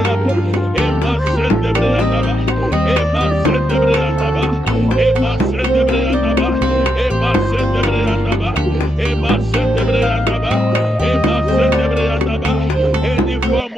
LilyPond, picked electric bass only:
\new Staff \with { instrumentName = "Picked electric bass" } { \clef bass \time 4/4 \key g \minor \tempo 4 = 123 g,4. d,4. a,,4~ | a,,4. ees,4 ees,8 d,4~ | d,4. a,,4. c,4~ | c,4. c,4 a,,8 g,,4~ |
g,,4. d,4. a,,4~ | a,,4. a,4 ees,8 d,4~ | d,4. d,4. c,4 | }